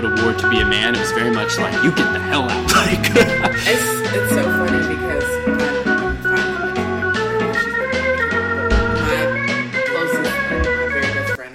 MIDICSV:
0, 0, Header, 1, 5, 480
1, 0, Start_track
1, 0, Tempo, 388350
1, 679, Time_signature, 4, 2, 24, 8
1, 14034, End_track
2, 0, Start_track
2, 0, Title_t, "Tonewheel organ"
2, 0, Program_c, 0, 16
2, 60, Note_on_c, 0, 66, 81
2, 492, Note_off_c, 0, 66, 0
2, 538, Note_on_c, 0, 66, 96
2, 971, Note_off_c, 0, 66, 0
2, 1026, Note_on_c, 0, 66, 73
2, 1167, Note_off_c, 0, 66, 0
2, 1194, Note_on_c, 0, 69, 81
2, 1671, Note_off_c, 0, 69, 0
2, 1671, Note_on_c, 0, 70, 81
2, 1945, Note_off_c, 0, 70, 0
2, 1982, Note_on_c, 0, 70, 83
2, 2051, Note_off_c, 0, 70, 0
2, 2165, Note_on_c, 0, 66, 77
2, 2433, Note_off_c, 0, 66, 0
2, 2472, Note_on_c, 0, 66, 73
2, 3362, Note_off_c, 0, 66, 0
2, 3903, Note_on_c, 0, 72, 81
2, 4335, Note_off_c, 0, 72, 0
2, 4375, Note_on_c, 0, 70, 80
2, 4447, Note_off_c, 0, 70, 0
2, 4551, Note_on_c, 0, 69, 75
2, 5030, Note_off_c, 0, 69, 0
2, 5038, Note_on_c, 0, 71, 78
2, 5467, Note_off_c, 0, 71, 0
2, 5514, Note_on_c, 0, 66, 75
2, 5803, Note_off_c, 0, 66, 0
2, 5817, Note_on_c, 0, 66, 81
2, 6296, Note_on_c, 0, 71, 91
2, 6298, Note_off_c, 0, 66, 0
2, 7194, Note_off_c, 0, 71, 0
2, 7249, Note_on_c, 0, 66, 78
2, 7398, Note_off_c, 0, 66, 0
2, 7413, Note_on_c, 0, 66, 80
2, 7549, Note_off_c, 0, 66, 0
2, 7722, Note_on_c, 0, 66, 84
2, 8089, Note_on_c, 0, 65, 60
2, 8095, Note_off_c, 0, 66, 0
2, 8196, Note_off_c, 0, 65, 0
2, 8199, Note_on_c, 0, 66, 89
2, 8641, Note_off_c, 0, 66, 0
2, 8680, Note_on_c, 0, 66, 83
2, 8833, Note_off_c, 0, 66, 0
2, 8850, Note_on_c, 0, 69, 83
2, 9291, Note_off_c, 0, 69, 0
2, 9335, Note_on_c, 0, 70, 84
2, 9646, Note_off_c, 0, 70, 0
2, 9646, Note_on_c, 0, 72, 91
2, 9796, Note_off_c, 0, 72, 0
2, 9818, Note_on_c, 0, 72, 90
2, 10127, Note_off_c, 0, 72, 0
2, 10134, Note_on_c, 0, 70, 109
2, 11260, Note_on_c, 0, 72, 97
2, 11283, Note_off_c, 0, 70, 0
2, 11537, Note_off_c, 0, 72, 0
2, 11563, Note_on_c, 0, 73, 96
2, 11714, Note_off_c, 0, 73, 0
2, 11737, Note_on_c, 0, 73, 88
2, 11872, Note_off_c, 0, 73, 0
2, 12040, Note_on_c, 0, 72, 85
2, 12192, Note_off_c, 0, 72, 0
2, 12206, Note_on_c, 0, 71, 84
2, 12690, Note_on_c, 0, 73, 91
2, 12695, Note_off_c, 0, 71, 0
2, 13130, Note_off_c, 0, 73, 0
2, 13164, Note_on_c, 0, 71, 85
2, 13448, Note_off_c, 0, 71, 0
2, 13477, Note_on_c, 0, 73, 91
2, 13951, Note_on_c, 0, 71, 88
2, 13965, Note_off_c, 0, 73, 0
2, 14026, Note_off_c, 0, 71, 0
2, 14034, End_track
3, 0, Start_track
3, 0, Title_t, "Hollow-body jazz guitar"
3, 0, Program_c, 1, 26
3, 1950, Note_on_c, 1, 54, 70
3, 1954, Note_on_c, 1, 58, 63
3, 1960, Note_on_c, 1, 64, 69
3, 1966, Note_on_c, 1, 68, 70
3, 2103, Note_off_c, 1, 54, 0
3, 2105, Note_off_c, 1, 58, 0
3, 2108, Note_off_c, 1, 64, 0
3, 2111, Note_off_c, 1, 68, 0
3, 2431, Note_on_c, 1, 54, 48
3, 2440, Note_on_c, 1, 58, 58
3, 2444, Note_on_c, 1, 64, 51
3, 2446, Note_on_c, 1, 68, 60
3, 2584, Note_off_c, 1, 54, 0
3, 2589, Note_off_c, 1, 58, 0
3, 2590, Note_off_c, 1, 64, 0
3, 2591, Note_off_c, 1, 68, 0
3, 3391, Note_on_c, 1, 54, 65
3, 3399, Note_on_c, 1, 58, 61
3, 3406, Note_on_c, 1, 64, 68
3, 3410, Note_on_c, 1, 68, 69
3, 3840, Note_off_c, 1, 54, 0
3, 3844, Note_off_c, 1, 58, 0
3, 3847, Note_off_c, 1, 64, 0
3, 3850, Note_off_c, 1, 68, 0
3, 3877, Note_on_c, 1, 54, 60
3, 3885, Note_on_c, 1, 58, 62
3, 3892, Note_on_c, 1, 64, 71
3, 3892, Note_on_c, 1, 68, 66
3, 4027, Note_off_c, 1, 54, 0
3, 4031, Note_off_c, 1, 58, 0
3, 4034, Note_off_c, 1, 64, 0
3, 4034, Note_off_c, 1, 68, 0
3, 5323, Note_on_c, 1, 57, 58
3, 5324, Note_on_c, 1, 61, 66
3, 5337, Note_on_c, 1, 63, 74
3, 5766, Note_off_c, 1, 57, 0
3, 5767, Note_off_c, 1, 61, 0
3, 5773, Note_off_c, 1, 63, 0
3, 5796, Note_on_c, 1, 57, 67
3, 5808, Note_on_c, 1, 61, 64
3, 5814, Note_on_c, 1, 63, 75
3, 5947, Note_off_c, 1, 57, 0
3, 5953, Note_off_c, 1, 61, 0
3, 5956, Note_off_c, 1, 63, 0
3, 6754, Note_on_c, 1, 57, 57
3, 6760, Note_on_c, 1, 61, 61
3, 6768, Note_on_c, 1, 63, 62
3, 6905, Note_off_c, 1, 57, 0
3, 6908, Note_off_c, 1, 61, 0
3, 6912, Note_off_c, 1, 63, 0
3, 7234, Note_on_c, 1, 57, 60
3, 7242, Note_on_c, 1, 61, 64
3, 7250, Note_on_c, 1, 63, 64
3, 7385, Note_off_c, 1, 57, 0
3, 7389, Note_off_c, 1, 61, 0
3, 7393, Note_off_c, 1, 63, 0
3, 8362, Note_on_c, 1, 54, 54
3, 8367, Note_on_c, 1, 58, 58
3, 8376, Note_on_c, 1, 64, 61
3, 8379, Note_on_c, 1, 68, 59
3, 8640, Note_off_c, 1, 54, 0
3, 8642, Note_off_c, 1, 58, 0
3, 8647, Note_off_c, 1, 64, 0
3, 8648, Note_off_c, 1, 68, 0
3, 9147, Note_on_c, 1, 54, 57
3, 9153, Note_on_c, 1, 58, 67
3, 9160, Note_on_c, 1, 64, 69
3, 9163, Note_on_c, 1, 68, 74
3, 9301, Note_off_c, 1, 54, 0
3, 9304, Note_off_c, 1, 58, 0
3, 9307, Note_off_c, 1, 64, 0
3, 9309, Note_off_c, 1, 68, 0
3, 10271, Note_on_c, 1, 54, 55
3, 10279, Note_on_c, 1, 58, 55
3, 10281, Note_on_c, 1, 64, 59
3, 10285, Note_on_c, 1, 68, 54
3, 10734, Note_off_c, 1, 54, 0
3, 10741, Note_off_c, 1, 58, 0
3, 10742, Note_off_c, 1, 64, 0
3, 10744, Note_off_c, 1, 68, 0
3, 10749, Note_on_c, 1, 54, 55
3, 10762, Note_on_c, 1, 64, 68
3, 10763, Note_on_c, 1, 58, 66
3, 10770, Note_on_c, 1, 68, 67
3, 11032, Note_off_c, 1, 54, 0
3, 11039, Note_off_c, 1, 58, 0
3, 11039, Note_off_c, 1, 64, 0
3, 11043, Note_off_c, 1, 68, 0
3, 12511, Note_on_c, 1, 53, 60
3, 12518, Note_on_c, 1, 59, 66
3, 12529, Note_on_c, 1, 63, 61
3, 12661, Note_off_c, 1, 53, 0
3, 12665, Note_off_c, 1, 59, 0
3, 12670, Note_off_c, 1, 63, 0
3, 12976, Note_on_c, 1, 53, 62
3, 12988, Note_on_c, 1, 59, 56
3, 12992, Note_on_c, 1, 63, 68
3, 13133, Note_off_c, 1, 53, 0
3, 13140, Note_off_c, 1, 59, 0
3, 13142, Note_off_c, 1, 63, 0
3, 14034, End_track
4, 0, Start_track
4, 0, Title_t, "Tonewheel organ"
4, 0, Program_c, 2, 16
4, 35, Note_on_c, 2, 28, 61
4, 186, Note_off_c, 2, 28, 0
4, 203, Note_on_c, 2, 30, 83
4, 667, Note_off_c, 2, 30, 0
4, 681, Note_on_c, 2, 34, 71
4, 1146, Note_off_c, 2, 34, 0
4, 1165, Note_on_c, 2, 35, 84
4, 1451, Note_off_c, 2, 35, 0
4, 1470, Note_on_c, 2, 35, 36
4, 1555, Note_off_c, 2, 35, 0
4, 1638, Note_on_c, 2, 34, 77
4, 2105, Note_off_c, 2, 34, 0
4, 2117, Note_on_c, 2, 37, 84
4, 2584, Note_off_c, 2, 37, 0
4, 2592, Note_on_c, 2, 42, 76
4, 3062, Note_off_c, 2, 42, 0
4, 3075, Note_on_c, 2, 40, 85
4, 3544, Note_off_c, 2, 40, 0
4, 3560, Note_on_c, 2, 44, 80
4, 4026, Note_off_c, 2, 44, 0
4, 4040, Note_on_c, 2, 46, 82
4, 4506, Note_off_c, 2, 46, 0
4, 4521, Note_on_c, 2, 47, 76
4, 4987, Note_off_c, 2, 47, 0
4, 5008, Note_on_c, 2, 45, 87
4, 5470, Note_off_c, 2, 45, 0
4, 5484, Note_on_c, 2, 42, 75
4, 5948, Note_off_c, 2, 42, 0
4, 5962, Note_on_c, 2, 40, 88
4, 6427, Note_off_c, 2, 40, 0
4, 6442, Note_on_c, 2, 39, 76
4, 6907, Note_off_c, 2, 39, 0
4, 6920, Note_on_c, 2, 37, 85
4, 7386, Note_off_c, 2, 37, 0
4, 7401, Note_on_c, 2, 35, 79
4, 7866, Note_off_c, 2, 35, 0
4, 7871, Note_on_c, 2, 37, 90
4, 8341, Note_off_c, 2, 37, 0
4, 8348, Note_on_c, 2, 30, 76
4, 8819, Note_off_c, 2, 30, 0
4, 8830, Note_on_c, 2, 34, 83
4, 9300, Note_off_c, 2, 34, 0
4, 9313, Note_on_c, 2, 37, 83
4, 9781, Note_off_c, 2, 37, 0
4, 9791, Note_on_c, 2, 40, 88
4, 10260, Note_off_c, 2, 40, 0
4, 10279, Note_on_c, 2, 42, 75
4, 10744, Note_off_c, 2, 42, 0
4, 10761, Note_on_c, 2, 44, 90
4, 11224, Note_off_c, 2, 44, 0
4, 11247, Note_on_c, 2, 46, 76
4, 11707, Note_off_c, 2, 46, 0
4, 11725, Note_on_c, 2, 47, 85
4, 12009, Note_off_c, 2, 47, 0
4, 12031, Note_on_c, 2, 47, 36
4, 12115, Note_off_c, 2, 47, 0
4, 12201, Note_on_c, 2, 49, 72
4, 12664, Note_off_c, 2, 49, 0
4, 12675, Note_on_c, 2, 37, 89
4, 13141, Note_off_c, 2, 37, 0
4, 13153, Note_on_c, 2, 39, 77
4, 13619, Note_off_c, 2, 39, 0
4, 13627, Note_on_c, 2, 32, 89
4, 14034, Note_off_c, 2, 32, 0
4, 14034, End_track
5, 0, Start_track
5, 0, Title_t, "Drums"
5, 203, Note_on_c, 9, 44, 50
5, 203, Note_on_c, 9, 51, 67
5, 209, Note_on_c, 9, 38, 63
5, 327, Note_off_c, 9, 44, 0
5, 327, Note_off_c, 9, 51, 0
5, 333, Note_off_c, 9, 38, 0
5, 512, Note_on_c, 9, 51, 41
5, 636, Note_off_c, 9, 51, 0
5, 684, Note_on_c, 9, 51, 50
5, 808, Note_off_c, 9, 51, 0
5, 1169, Note_on_c, 9, 44, 51
5, 1169, Note_on_c, 9, 51, 64
5, 1175, Note_on_c, 9, 38, 64
5, 1292, Note_off_c, 9, 44, 0
5, 1292, Note_off_c, 9, 51, 0
5, 1299, Note_off_c, 9, 38, 0
5, 1479, Note_on_c, 9, 51, 41
5, 1602, Note_off_c, 9, 51, 0
5, 1647, Note_on_c, 9, 51, 55
5, 1770, Note_off_c, 9, 51, 0
5, 2124, Note_on_c, 9, 44, 54
5, 2124, Note_on_c, 9, 51, 60
5, 2130, Note_on_c, 9, 38, 64
5, 2248, Note_off_c, 9, 44, 0
5, 2248, Note_off_c, 9, 51, 0
5, 2254, Note_off_c, 9, 38, 0
5, 2427, Note_on_c, 9, 51, 63
5, 2433, Note_on_c, 9, 38, 74
5, 2550, Note_off_c, 9, 51, 0
5, 2556, Note_off_c, 9, 38, 0
5, 3075, Note_on_c, 9, 44, 58
5, 3075, Note_on_c, 9, 51, 67
5, 3081, Note_on_c, 9, 38, 64
5, 3199, Note_off_c, 9, 44, 0
5, 3199, Note_off_c, 9, 51, 0
5, 3205, Note_off_c, 9, 38, 0
5, 3387, Note_on_c, 9, 51, 41
5, 3510, Note_off_c, 9, 51, 0
5, 3565, Note_on_c, 9, 38, 42
5, 3688, Note_off_c, 9, 38, 0
5, 3723, Note_on_c, 9, 48, 53
5, 3847, Note_off_c, 9, 48, 0
5, 3884, Note_on_c, 9, 48, 67
5, 4008, Note_off_c, 9, 48, 0
5, 4041, Note_on_c, 9, 44, 54
5, 4047, Note_on_c, 9, 38, 51
5, 4164, Note_off_c, 9, 44, 0
5, 4171, Note_off_c, 9, 38, 0
5, 4353, Note_on_c, 9, 36, 70
5, 4353, Note_on_c, 9, 49, 62
5, 4476, Note_off_c, 9, 49, 0
5, 4477, Note_off_c, 9, 36, 0
5, 4996, Note_on_c, 9, 44, 63
5, 4996, Note_on_c, 9, 51, 67
5, 5002, Note_on_c, 9, 38, 62
5, 5119, Note_off_c, 9, 44, 0
5, 5119, Note_off_c, 9, 51, 0
5, 5125, Note_off_c, 9, 38, 0
5, 5305, Note_on_c, 9, 51, 42
5, 5429, Note_off_c, 9, 51, 0
5, 5472, Note_on_c, 9, 51, 52
5, 5595, Note_off_c, 9, 51, 0
5, 5780, Note_on_c, 9, 51, 69
5, 5790, Note_on_c, 9, 36, 72
5, 5904, Note_off_c, 9, 51, 0
5, 5914, Note_off_c, 9, 36, 0
5, 5954, Note_on_c, 9, 44, 59
5, 6077, Note_off_c, 9, 44, 0
5, 6269, Note_on_c, 9, 36, 49
5, 6392, Note_off_c, 9, 36, 0
5, 6433, Note_on_c, 9, 51, 59
5, 6557, Note_off_c, 9, 51, 0
5, 6912, Note_on_c, 9, 44, 52
5, 6912, Note_on_c, 9, 51, 70
5, 6918, Note_on_c, 9, 38, 63
5, 7036, Note_off_c, 9, 44, 0
5, 7036, Note_off_c, 9, 51, 0
5, 7042, Note_off_c, 9, 38, 0
5, 7078, Note_on_c, 9, 38, 28
5, 7202, Note_off_c, 9, 38, 0
5, 7234, Note_on_c, 9, 38, 41
5, 7358, Note_off_c, 9, 38, 0
5, 7388, Note_on_c, 9, 51, 51
5, 7511, Note_off_c, 9, 51, 0
5, 7867, Note_on_c, 9, 44, 49
5, 7867, Note_on_c, 9, 51, 66
5, 7873, Note_on_c, 9, 38, 66
5, 7990, Note_off_c, 9, 44, 0
5, 7990, Note_off_c, 9, 51, 0
5, 7996, Note_off_c, 9, 38, 0
5, 8349, Note_on_c, 9, 51, 59
5, 8473, Note_off_c, 9, 51, 0
5, 8827, Note_on_c, 9, 44, 58
5, 8827, Note_on_c, 9, 51, 66
5, 8833, Note_on_c, 9, 38, 63
5, 8951, Note_off_c, 9, 44, 0
5, 8951, Note_off_c, 9, 51, 0
5, 8957, Note_off_c, 9, 38, 0
5, 9140, Note_on_c, 9, 51, 44
5, 9264, Note_off_c, 9, 51, 0
5, 9310, Note_on_c, 9, 51, 56
5, 9434, Note_off_c, 9, 51, 0
5, 9792, Note_on_c, 9, 44, 57
5, 9792, Note_on_c, 9, 51, 60
5, 9799, Note_on_c, 9, 38, 65
5, 9916, Note_off_c, 9, 44, 0
5, 9916, Note_off_c, 9, 51, 0
5, 9922, Note_off_c, 9, 38, 0
5, 10105, Note_on_c, 9, 51, 40
5, 10228, Note_off_c, 9, 51, 0
5, 10270, Note_on_c, 9, 51, 57
5, 10394, Note_off_c, 9, 51, 0
5, 10757, Note_on_c, 9, 44, 48
5, 10757, Note_on_c, 9, 51, 68
5, 10763, Note_on_c, 9, 38, 65
5, 10880, Note_off_c, 9, 44, 0
5, 10880, Note_off_c, 9, 51, 0
5, 10886, Note_off_c, 9, 38, 0
5, 11067, Note_on_c, 9, 51, 42
5, 11073, Note_on_c, 9, 38, 46
5, 11190, Note_off_c, 9, 51, 0
5, 11197, Note_off_c, 9, 38, 0
5, 11232, Note_on_c, 9, 51, 57
5, 11356, Note_off_c, 9, 51, 0
5, 11711, Note_on_c, 9, 44, 61
5, 11711, Note_on_c, 9, 51, 59
5, 11717, Note_on_c, 9, 38, 65
5, 11835, Note_off_c, 9, 44, 0
5, 11835, Note_off_c, 9, 51, 0
5, 11841, Note_off_c, 9, 38, 0
5, 12021, Note_on_c, 9, 51, 42
5, 12027, Note_on_c, 9, 38, 34
5, 12145, Note_off_c, 9, 51, 0
5, 12151, Note_off_c, 9, 38, 0
5, 12185, Note_on_c, 9, 51, 54
5, 12309, Note_off_c, 9, 51, 0
5, 12660, Note_on_c, 9, 44, 49
5, 12660, Note_on_c, 9, 51, 74
5, 12666, Note_on_c, 9, 38, 65
5, 12784, Note_off_c, 9, 44, 0
5, 12784, Note_off_c, 9, 51, 0
5, 12790, Note_off_c, 9, 38, 0
5, 13146, Note_on_c, 9, 51, 60
5, 13270, Note_off_c, 9, 51, 0
5, 13624, Note_on_c, 9, 44, 56
5, 13624, Note_on_c, 9, 51, 68
5, 13630, Note_on_c, 9, 38, 64
5, 13747, Note_off_c, 9, 44, 0
5, 13747, Note_off_c, 9, 51, 0
5, 13753, Note_off_c, 9, 38, 0
5, 13929, Note_on_c, 9, 51, 42
5, 14034, Note_off_c, 9, 51, 0
5, 14034, End_track
0, 0, End_of_file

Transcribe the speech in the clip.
to war to be a man. It was very much like you get the hell out. Like, It's it's so funny because I'm I'm finally mentioning her because she's been wanting to kill me. But my, my closest, like my very best friend,